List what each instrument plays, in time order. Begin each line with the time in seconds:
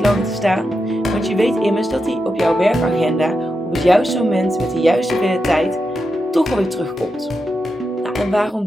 0.04 handpan A2 A3, cajon bass
0.56 handpan E4
0.71 handpan A3
0.90 handpan E4
1.05 handpan A3, cajon bass, cajon slap
1.24 handpan F#4
1.40 handpan E4
1.57 handpan A4
1.91 cajon bass, cajon slap
2.06 handpan E4
2.39 handpan A4, cajon slap
2.73 handpan E3 B3, cajon bass
2.92 handpan F#4
3.08 handpan B3
3.25 handpan E4
3.75 handpan D4, cajon bass, cajon slap
3.92 handpan E4
4.09 handpan B3
4.43 handpan F#4
4.60 cajon bass
4.76 handpan B3, cajon slap
4.94 cajon slap
5.10 handpan F#4, cajon slap
5.28 cajon slap
5.44 handpan D4, cajon bass, cajon slap
5.63 handpan F#4
5.96 handpan E4, cajon slap
6.13 handpan F#4
6.46 handpan B3, cajon bass, cajon slap
6.65 handpan F#4
6.80 cajon slap
6.97 cajon slap
7.14 handpan D4, cajon slap
7.30 cajon bass
7.47 handpan F#4
7.65 cajon slap
7.80 handpan B3
7.98 handpan F#4, cajon slap
8.15 cajon bass, cajon slap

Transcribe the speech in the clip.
langer te staan. Want je weet immers dat die op jouw werkagenda op het juiste moment met de juiste hoeveelheid tijd toch alweer terugkomt. Nou, en waarom